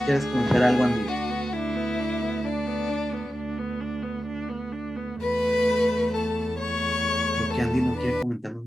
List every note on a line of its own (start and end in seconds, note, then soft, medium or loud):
0.00 5.20 D2 medium
0.00 0.19 B3 medium
0.00 0.17 F#4 medium
0.00 0.19 F#5 medium
0.18 0.42 D4 medium
0.18 1.09 G#4 loud
0.18 1.10 G#5 medium
0.41 0.62 B3 medium
0.63 0.87 D4 medium
0.86 1.10 B3 medium
1.08 1.31 D4 medium
1.08 1.54 F#4 medium
1.08 1.56 F#5 medium
1.30 1.52 B3 medium
1.53 1.77 D4 medium
1.53 2.46 E4 medium
1.53 2.48 E5 medium
1.75 2.01 B3 medium
1.99 2.24 D4 medium
2.22 2.45 B3 medium
2.44 3.34 D4 medium
2.44 2.68 D4 medium
2.44 3.35 D5 medium
2.67 2.91 B3 medium
2.89 3.14 D4 medium
3.13 3.34 B3 medium
3.35 3.59 D4 medium
3.58 3.82 B3 medium
3.81 4.04 D4 medium
4.02 4.25 B3 medium
4.25 4.50 D4 medium
4.49 4.74 B3 medium
4.72 4.97 D4 medium
4.96 5.20 B3 medium
5.20 8.22 E2 medium
5.20 6.55 A3 medium
5.20 6.15 B4 loud
5.20 6.10 B5 loud
6.14 6.58 A4 medium
6.14 6.58 A5 medium
6.58 7.94 A3 medium
6.58 7.52 C#5 loud
6.58 7.53 C#6 medium
7.50 7.96 A4 medium
7.50 7.98 A5 medium
7.97 8.22 D4 medium
7.97 8.22 B4 medium
7.97 8.22 B5 medium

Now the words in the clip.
quieres comentar algo, Andy. Creo que Andy no quiere comentarnos